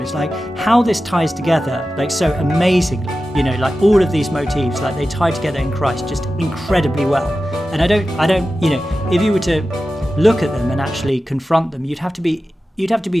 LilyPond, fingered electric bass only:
\new Staff \with { instrumentName = "Fingered electric bass" } { \clef bass \time 4/4 \key d \major \tempo 4 = 108 fis,8. fis,8. fis,8. fis,4 fis,8. | d,8. d,8. d,8. d,4 d,8. | d,8. d,8. d,8. d,4 ees,8. | e,8. e,8. e,8. e,4 e,8. |
d,8. d,8. d,8. d,8. e,8 d,8 | }